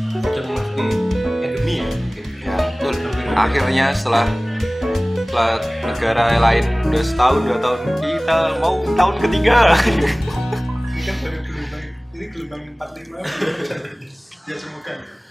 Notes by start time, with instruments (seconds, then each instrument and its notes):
Already playing: upright bass A2
0.10 ride
0.15 alto saxophone F#4
0.23 upright bass E2, grand piano C#4 F#4 B4 D#5, alto saxophone A4, ride
0.44 ride
0.48 alto saxophone G#4
0.56 upright bass G#2, hi-hat pedal, ride
0.71 alto saxophone G#4
0.77 grand piano A3 D#4 A4 B4, ride
0.81 alto saxophone A4
0.91 upright bass F#2, hi-hat pedal, ride
1.11 alto saxophone B4, kick, ride
1.24 upright bass E2, grand piano B3 E4 A4 C#5
1.57 upright bass A1, ride
1.69 upright bass F#1
1.79 upright bass E1, grand piano B3 E4 A4 C#5
1.91 upright bass B1, hi-hat pedal, ride
2.12 muted upright bass stroke, ride
2.24 upright bass C#2, ride
2.46 grand piano B3 E4 A4 C#5, kick
2.58 upright bass D#2, alto saxophone D#5, hi-hat pedal, ride
2.79 grand piano B3 E4 A4 B4, alto saxophone C#5, ride
2.91 upright bass E2, alto saxophone G#4, hi-hat pedal, ride
3.11 alto saxophone F#4, muted upright bass stroke, kick, ride
3.26 upright bass C#2, grand piano A3 D#4 G#4 B4
3.47 kick
3.59 upright bass F#2, grand piano C#4 F#4 B4 D#5, hi-hat pedal, ride
3.92 upright bass G#2, ride
4.14 grand piano A3 D#4 G#4 B4, snare
4.26 upright bass A2, ride
4.60 upright bass E2, alto saxophone B4, hi-hat pedal, ride
4.81 grand piano B3 E4 A4 C#5, alto saxophone A4, kick, ride
4.95 upright bass F#2, hi-hat pedal, ride
5.15 alto saxophone B4, ride
5.28 upright bass E2, alto saxophone C#5, ride
5.61 upright bass D#2, hi-hat pedal, ride
5.82 grand piano C#4 F#4 B4 D#5, ride
5.95 upright bass C#2, hi-hat pedal
6.07 floor tom
6.18 floor tom
6.29 upright bass B1, grand piano D#3 G#3 C#4 F#4, kick, crash
6.51 alto saxophone G#4
6.62 alto saxophone F#4, closed hi-hat
6.83 grand piano D#3 G#3 C#4 F#4, alto saxophone D#4, open hi-hat
6.96 alto saxophone E4, snare, closed hi-hat
7.17 alto saxophone F#4, muted upright bass stroke, kick, open hi-hat
7.29 upright bass E2, grand piano E3 A3 D#4 G#4, alto saxophone G#4, open hi-hat
7.53 alto saxophone A4
7.62 alto saxophone B4, open hi-hat
7.84 grand piano D#3 G#3 C#4 F#4, alto saxophone C#5
7.97 closed hi-hat
8.01 alto saxophone D#5
8.18 alto saxophone B4, open hi-hat
8.30 upright bass C#2, alto saxophone C#5, open hi-hat
8.56 alto saxophone B4
8.64 alto saxophone A4, closed hi-hat
8.86 grand piano E3 A3 D#4 G#4, alto saxophone G#4, open hi-hat
8.98 upright bass C2, alto saxophone F#4, closed hi-hat
9.19 grand piano E3 A3 D#4 G#4, alto saxophone E4, open hi-hat
9.32 upright bass B1, alto saxophone D#4, open hi-hat
9.66 mid tom
9.77 mid tom
9.88 grand piano D#3 G#3 C#4 F#4, mid tom
10.00 snare
10.20 upright bass A#1, kick, crash
10.33 upright bass B1, grand piano B2 B3 D#4 F#4 F#5, kick, crash
10.55 cymbal swell
10.69 grand piano B5
10.76 grand piano D#6
10.84 grand piano G#6
10.93 grand piano C#7
11.03 grand piano F#7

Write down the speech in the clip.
sudah memasuki endemi ya mungkin. ya betul Hampir-hampir. akhirnya setelah setelah negara lain udah setahun dua tahun kita mau tahun ketiga ini kan baru gelombang ini gelombang 45 ya semoga